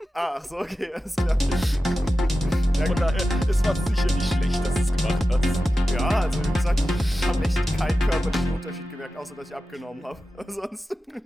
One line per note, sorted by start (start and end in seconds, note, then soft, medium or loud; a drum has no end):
1.18 8.39 F3 medium
1.18 1.23 F3 medium
1.18 1.26 F3 medium
1.18 1.23 C4 medium
1.18 8.39 F4 medium
1.18 1.23 F4 loud
1.18 kick loud
1.18 closed hi-hat medium
1.29 1.37 F1 medium
1.29 closed hi-hat medium
1.40 1.48 F1 loud
1.40 1.46 C#4 medium
1.40 open hi-hat loud
1.51 1.59 F1 medium
1.51 1.57 F3 medium
1.51 1.55 F#3 medium
1.51 1.57 C4 medium
1.51 1.57 F4 medium
1.51 closed hi-hat medium
1.63 1.66 D#3 medium
1.63 kick loud
1.63 closed hi-hat medium
1.74 1.82 F1 medium
1.74 closed hi-hat medium
1.85 1.93 F1 medium
1.85 1.94 F3 medium
1.85 1.94 C4 medium
1.85 1.90 F4 loud
1.85 1.94 F4 medium
1.85 open hi-hat medium
1.96 2.04 F1 loud
1.96 2.02 C4 medium
1.96 closed hi-hat medium
2.07 2.13 F3 loud
2.07 kick loud
2.07 closed hi-hat medium
2.19 2.27 F1 medium
2.19 2.24 F3 loud
2.19 2.24 C4 medium
2.19 2.24 F4 loud
2.19 closed hi-hat medium
2.30 2.38 F1 loud
2.30 2.35 D#3 loud
2.30 open hi-hat loud
2.41 2.49 F1 medium
2.41 2.46 D#3 medium
2.41 closed hi-hat medium
2.52 2.60 F3 medium
2.52 2.94 F3 medium
2.52 2.94 C4 medium
2.52 2.94 F4 medium
2.52 kick loud
2.52 closed hi-hat medium
2.63 2.71 F1 medium
2.63 closed hi-hat medium
2.75 2.82 F1 loud
2.75 2.80 C#4 medium
2.75 open hi-hat medium
2.86 2.94 F1 medium
2.86 2.89 F#3 medium
2.86 closed hi-hat medium
2.97 3.00 D#3 medium
2.97 3.02 F3 medium
2.97 3.02 C4 medium
2.97 3.02 F4 loud
2.97 kick loud
2.97 closed hi-hat medium
3.08 3.16 D#1 medium
3.08 closed hi-hat medium
3.19 3.27 G#1 loud
3.19 3.25 F4 loud
3.19 open hi-hat loud
3.31 3.38 G#1 medium
3.31 3.36 F3 medium
3.31 3.36 C4 medium
3.31 3.36 F4 medium
3.31 closed hi-hat medium
3.42 3.47 F3 loud
3.42 kick loud
3.42 closed hi-hat medium
3.53 3.61 F#1 medium
3.53 closed hi-hat medium
3.64 3.72 F#1 loud
3.64 3.69 D#3 loud
3.64 3.73 F3 medium
3.64 3.73 C4 medium
3.64 3.73 F4 loud
3.64 open hi-hat medium
3.75 3.83 F#1 medium
3.75 3.81 D#3 medium
3.75 closed hi-hat medium
3.86 3.95 F3 medium
3.86 kick loud
3.86 closed hi-hat medium
3.98 4.06 F#1 medium
3.98 4.03 F3 loud
3.98 4.03 C4 medium
3.98 4.03 F4 loud
3.98 closed hi-hat medium
4.09 4.17 F#1 loud
4.09 4.14 C#4 medium
4.09 open hi-hat loud
4.20 4.28 F#1 medium
4.20 4.23 F#3 medium
4.20 closed hi-hat medium
4.31 4.35 D#3 medium
4.31 4.73 F3 medium
4.31 4.73 C4 medium
4.31 4.73 F4 loud
4.31 kick loud
4.31 closed hi-hat medium
4.43 4.50 F1 medium
4.43 closed hi-hat medium
4.54 4.62 F1 loud
4.54 4.59 F4 loud
4.54 open hi-hat medium
4.65 4.73 F1 medium
4.65 4.70 C4 medium
4.65 closed hi-hat medium
4.76 4.81 F3 medium
4.76 4.81 F3 loud
4.76 4.81 C4 medium
4.76 4.81 F4 loud
4.76 kick loud
4.76 closed hi-hat medium
4.87 4.95 F1 medium
4.87 closed hi-hat medium
4.98 5.06 F1 loud
4.98 5.04 D#3 loud
4.98 open hi-hat loud
5.10 5.18 F1 medium
5.10 5.15 D#3 medium
5.10 5.15 F3 medium
5.10 5.15 C4 medium
5.10 5.15 F4 medium
5.10 closed hi-hat medium
5.21 5.29 F3 medium
5.21 kick loud
5.21 closed hi-hat medium
5.32 5.40 F1 medium
5.32 closed hi-hat medium
5.43 5.51 F1 loud
5.43 5.52 F3 medium
5.43 5.52 C4 medium
5.43 5.49 C#4 medium
5.43 5.52 F4 medium
5.43 open hi-hat medium
5.54 5.62 F1 loud
5.54 5.58 F#3 medium
5.54 closed hi-hat medium
5.65 5.69 D#3 medium
5.65 kick loud
5.65 closed hi-hat medium
5.77 5.85 F1 medium
5.77 5.82 F3 loud
5.77 5.82 C4 medium
5.77 5.82 F4 loud
5.77 closed hi-hat medium
5.88 5.96 F1 loud
5.88 5.93 F4 loud
5.88 open hi-hat loud
5.99 6.07 F1 medium
5.99 6.05 C4 medium
5.99 closed hi-hat medium
6.10 6.16 F3 loud
6.10 6.52 F3 medium
6.10 6.52 C4 medium
6.10 6.52 F4 loud
6.10 kick loud
6.10 closed hi-hat medium
6.22 6.29 F1 medium
6.22 closed hi-hat medium
6.33 6.41 F1 loud
6.33 6.38 D#3 loud
6.33 open hi-hat loud
6.44 6.52 F1 medium
6.44 6.49 D#3 medium
6.44 closed hi-hat medium
6.55 6.61 F3 medium
6.55 6.63 F3 medium
6.55 6.61 C4 medium
6.55 6.61 F4 loud
6.55 kick loud
6.55 closed hi-hat medium
6.66 6.74 D#1 medium
6.66 closed hi-hat medium
6.78 6.86 G#1 loud
6.78 6.83 C#4 medium
6.78 open hi-hat loud
6.89 6.97 G#1 medium
6.89 6.94 F3 medium
6.89 6.92 F#3 medium
6.89 6.94 C4 medium
6.89 6.94 F4 medium
6.89 closed hi-hat medium
7.00 7.03 D#3 medium
7.00 kick loud
7.00 closed hi-hat medium
7.11 7.19 F#1 medium
7.11 closed hi-hat medium
7.22 7.30 F#1 loud
7.22 7.31 F3 medium
7.22 7.31 C4 medium
7.22 7.31 F4 loud
7.22 7.28 F4 loud
7.22 open hi-hat medium
7.34 7.41 F#1 medium
7.34 7.39 C4 medium
7.34 closed hi-hat medium
7.45 7.50 F3 loud
7.45 kick loud
7.45 closed hi-hat medium
7.56 7.64 F#1 medium
7.56 7.61 F3 loud
7.56 7.61 C4 medium
7.56 7.61 F4 loud
7.56 closed hi-hat medium
7.67 7.75 F#1 loud
7.67 7.72 D#3 loud
7.67 open hi-hat loud
7.78 7.86 F#1 medium
7.78 7.84 D#3 medium
7.78 closed hi-hat medium
7.89 7.98 F3 medium
7.89 kick loud
7.89 closed hi-hat medium
8.01 8.09 F1 medium
8.01 8.06 F3 loud
8.01 8.06 C4 medium
8.01 8.06 F4 loud
8.01 closed hi-hat medium
8.12 8.20 F1 loud
8.12 8.21 F3 loud
8.12 8.21 C4 medium
8.12 8.17 C#4 medium
8.12 8.21 F4 loud
8.12 open hi-hat loud
8.23 8.31 F1 medium
8.23 8.26 F#3 medium
8.23 closed hi-hat medium
8.34 8.55 F1 medium
8.34 8.55 F3 medium
8.34 8.51 F3 medium
8.34 8.51 C4 medium
8.34 8.51 F4 loud
8.34 snare loud